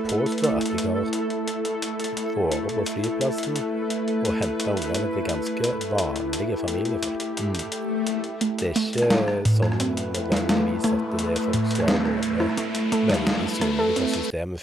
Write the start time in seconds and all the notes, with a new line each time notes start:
Already playing: A3 E4 A4
0.09 A4, closed hi-hat
0.26 closed hi-hat
0.32 closed hi-hat
0.38 closed hi-hat
0.44 closed hi-hat
0.61 closed hi-hat
0.66 closed hi-hat
0.78 closed hi-hat
1.13 closed hi-hat
1.30 closed hi-hat
1.48 closed hi-hat
1.65 closed hi-hat
1.82 closed hi-hat
2.00 closed hi-hat
2.04 closed hi-hat
2.17 closed hi-hat
2.52 closed hi-hat
2.69 closed hi-hat
2.86 B4, closed hi-hat
3.04 closed hi-hat
3.21 closed hi-hat
3.38 closed hi-hat
3.43 closed hi-hat
3.56 closed hi-hat
3.90 closed hi-hat
4.08 closed hi-hat
4.25 closed hi-hat
4.42 closed hi-hat
4.60 closed hi-hat
4.77 closed hi-hat
4.82 closed hi-hat
4.94 closed hi-hat
5.29 closed hi-hat
5.46 closed hi-hat
5.64 G4, closed hi-hat
5.81 closed hi-hat
5.98 closed hi-hat
6.16 closed hi-hat
6.33 closed hi-hat
6.68 closed hi-hat
6.85 closed hi-hat
7.03 closed hi-hat
7.20 closed hi-hat
7.37 closed hi-hat
7.55 closed hi-hat
7.59 closed hi-hat
7.72 closed hi-hat, swell
8.07 closed hi-hat
8.24 closed hi-hat
8.41 A3 E4 B4, closed hi-hat, riser
8.59 closed hi-hat
8.76 A3, closed hi-hat
8.93 closed hi-hat
8.98 closed hi-hat
9.02 cross-stick
9.10 snare, closed hi-hat
9.28 cross-stick
9.45 A2, closed hi-hat
9.63 cross-stick
9.72 cross-stick
9.80 C4, closed hi-hat
9.97 closed hi-hat
10.15 closed hi-hat
10.32 E4, snare, closed hi-hat
10.36 closed hi-hat
10.49 A3, snare, closed hi-hat
10.84 A3, cross-stick, closed hi-hat
11.19 closed hi-hat
11.36 closed hi-hat
11.53 A2, closed hi-hat
11.71 closed hi-hat
11.75 closed hi-hat
11.80 cross-stick
11.88 C4, snare, closed hi-hat
12.05 cross-stick
12.23 closed hi-hat
12.40 E4, cross-stick
12.49 cross-stick
12.57 A3, closed hi-hat
12.75 closed hi-hat
12.92 A3, closed hi-hat
13.10 snare, closed hi-hat
13.14 closed hi-hat
13.27 snare, closed hi-hat
13.61 A3, cross-stick, closed hi-hat
13.79 A4
13.96 C4, closed hi-hat
14.13 closed hi-hat